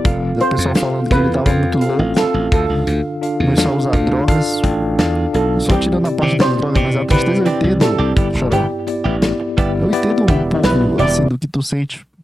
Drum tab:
HH |xxxxxxxx|xxxxxxxx|xxxxxxxx|xxxxxxxx|
SD |--o---o-|--o---o-|--o---o-|--o---o-|
BD |o--oo--o|---ooo--|o--oo--o|---o-o--|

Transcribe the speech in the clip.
O pessoal falando que ele tava muito louco. Começou a usar drogas. Só tirando a parte das drogas, mas a tristeza eu entendo, Chorão. Eu entendo um pouco, assim, do que tu sente,